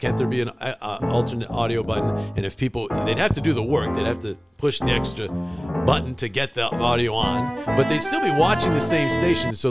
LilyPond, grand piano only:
\new Staff \with { instrumentName = "Grand piano" } { \clef bass \time 4/4 \key a \minor \tempo 4 = 126 <a,, a, e a c' a'>8 r4. <e,, e, e a c' a'>8 r8 <a,, a,>8 r32 f,,32 fis,,32 g,,32 | <gis,, gis, e gis b gis'>8 r4. <gis,, gis, e gis b gis'>8 r8 <gis,, gis,>8 r32 d,32 dis,32 e,32 | <f, f a c' g'>8 r4. <c, c f a c' g'>8 r8 <f, f>8 r32 cis,32 d,32 dis,32 | <e, e a c' a'>8 r4. <e, e gis b gis'>8 r8 <b,, b,>8 r8 |
<a,, a, e a c' a'>8 r4 <e,, e, e a c' a'>8 <a,, a, e a c' a'>8 r8 <e,, e, e a c' a'>8 r32 f,,32 fis,,32 r32 | }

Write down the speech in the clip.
Can't there be an uh, uh, alternate audio button? And if people, they'd have to do the work. They'd have to push the extra button to get the audio on, but they'd still be watching the same station, so